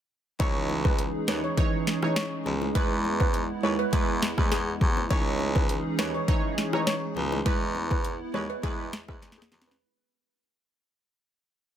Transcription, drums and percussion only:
0.40 kick loud
0.40 closed hi-hat medium
0.40 high bongo medium
0.69 high bongo medium
0.85 kick medium
0.85 high bongo medium
0.99 closed hi-hat medium
1.28 snare loud
1.57 kick loud
1.57 closed hi-hat medium
1.57 high bongo medium
1.87 snare medium
2.02 cross-stick medium
2.02 high bongo medium
2.16 snare loud
2.16 closed hi-hat medium
2.46 low bongo medium
2.62 high bongo medium
2.75 kick loud
2.75 closed hi-hat medium
2.75 high bongo medium
3.05 high bongo medium
3.20 kick loud
3.20 high bongo medium
3.34 closed hi-hat medium
3.93 kick loud
3.93 closed hi-hat medium
3.93 high bongo medium
4.22 snare loud
4.38 kick medium
4.38 cross-stick loud
4.38 high bongo medium
4.52 snare medium
4.52 closed hi-hat medium
4.81 kick medium
4.81 low bongo medium
4.97 high bongo medium
5.11 kick loud
5.11 closed hi-hat medium
5.11 high bongo medium
5.40 high bongo medium
5.55 kick loud
5.55 high bongo medium
5.69 closed hi-hat medium
5.99 snare loud
6.28 kick loud
6.28 closed hi-hat medium
6.28 high bongo medium
6.58 snare medium
6.73 cross-stick loud
6.73 high bongo medium
6.87 snare loud
6.87 closed hi-hat medium
7.17 low bongo medium
7.32 high bongo medium
7.46 kick loud
7.46 closed hi-hat medium
7.46 high bongo medium
7.75 high bongo medium
7.91 kick medium
7.91 high bongo medium
8.04 closed hi-hat medium
8.34 low bongo medium
8.63 kick medium
8.63 closed hi-hat medium
8.63 high bongo medium
8.93 snare loud
9.08 kick loud
9.08 cross-stick loud
9.08 high bongo medium
9.22 snare medium
9.22 closed hi-hat medium
9.32 snare medium
9.42 snare medium
9.52 snare medium
9.52 low bongo medium
9.62 snare loud
9.68 snare loud
9.68 high bongo medium

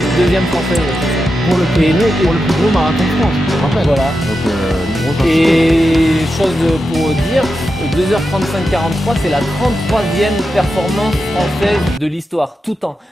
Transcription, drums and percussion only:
0.03 crash medium
0.27 kick loud
0.52 snare loud
0.52 crash medium
0.77 kick medium
1.02 crash medium
1.26 kick medium
1.51 snare loud
1.51 crash medium
1.75 kick loud
2.00 crash medium
2.25 kick medium
2.49 snare loud
2.49 crash medium
2.74 kick medium
2.98 crash medium
3.23 kick medium
3.47 snare medium
3.59 mid tom medium
3.72 mid tom loud
3.84 kick loud
3.96 kick loud
3.96 open hi-hat medium
4.21 open hi-hat medium
4.46 snare loud
4.46 open hi-hat medium
4.71 kick medium
4.71 open hi-hat medium
4.95 open hi-hat medium
5.20 kick medium
5.20 open hi-hat medium
5.44 snare loud
5.44 open hi-hat medium
5.69 kick medium
5.69 open hi-hat medium
5.94 kick loud
5.94 open hi-hat medium
6.19 open hi-hat medium
6.43 snare loud
6.43 open hi-hat medium
6.69 kick medium
6.69 open hi-hat medium
6.94 open hi-hat medium
7.18 kick medium
7.18 open hi-hat medium
7.43 snare loud
7.43 open hi-hat medium
7.68 kick medium
7.68 open hi-hat medium
7.93 kick loud
7.93 open hi-hat medium
8.17 open hi-hat medium
8.41 snare loud
8.41 open hi-hat medium
8.66 kick medium
8.66 open hi-hat medium
8.92 open hi-hat medium
9.16 kick medium
9.16 open hi-hat medium
9.41 snare medium
9.41 open hi-hat medium
9.65 kick medium
9.65 open hi-hat medium
9.89 kick loud
9.89 open hi-hat medium
10.15 open hi-hat medium
10.39 snare loud
10.39 open hi-hat medium
10.64 kick medium
10.64 open hi-hat medium
10.88 open hi-hat medium
11.13 kick medium
11.13 open hi-hat medium
11.38 snare medium
11.62 mid tom medium
11.75 floor tom medium
11.87 kick loud
11.87 open hi-hat medium

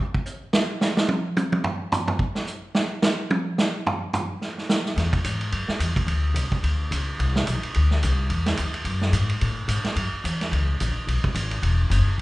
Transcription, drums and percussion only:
0.14 kick medium
0.26 hi-hat pedal medium
0.53 snare loud
0.81 snare loud
0.81 hi-hat pedal medium
0.97 snare loud
1.09 high tom loud
1.37 hi-hat pedal medium
1.37 high tom loud
1.52 high tom loud
1.64 floor tom loud
1.92 floor tom loud
1.92 hi-hat pedal medium
2.08 floor tom loud
2.19 kick medium
2.35 snare medium
2.47 hi-hat pedal medium
2.75 snare loud
3.02 snare loud
3.02 hi-hat pedal medium
3.31 high tom loud
3.58 snare loud
3.58 hi-hat pedal medium
3.87 floor tom loud
4.13 floor tom loud
4.13 hi-hat pedal medium
4.42 snare soft
4.58 snare soft
4.69 snare loud
4.69 hi-hat pedal medium
4.86 snare soft
4.97 snare soft
4.97 ride medium
5.13 kick medium
5.13 ride medium
5.24 hi-hat pedal medium
5.24 ride medium
5.41 ride medium
5.52 ride medium
5.68 snare medium
5.80 hi-hat pedal medium
5.80 ride medium
5.96 kick medium
5.96 ride medium
6.08 ride medium
6.36 hi-hat pedal medium
6.36 ride medium
6.52 kick medium
6.64 ride medium
6.92 hi-hat pedal medium
6.92 ride medium
7.20 ride medium
7.36 snare medium
7.47 hi-hat pedal medium
7.47 ride medium
7.63 ride medium
7.74 ride medium
7.91 snare soft
8.03 hi-hat pedal medium
8.03 ride medium
8.30 ride medium
8.46 snare medium
8.46 ride medium
8.57 hi-hat pedal medium
8.57 ride medium
8.74 ride medium
8.85 ride medium
9.01 snare medium
9.13 hi-hat pedal medium
9.13 ride medium
9.29 ride medium
9.41 ride medium
9.68 hi-hat pedal medium
9.68 ride medium
9.84 snare medium
9.84 ride medium
9.96 ride medium
10.25 hi-hat pedal medium
10.25 ride medium
10.41 snare soft
10.41 ride medium
10.53 ride medium
10.80 hi-hat pedal medium
10.80 ride medium
11.08 ride medium
11.24 kick medium
11.35 hi-hat pedal medium
11.35 ride medium
11.51 ride medium
11.63 ride medium
11.91 hi-hat pedal medium
11.91 ride medium

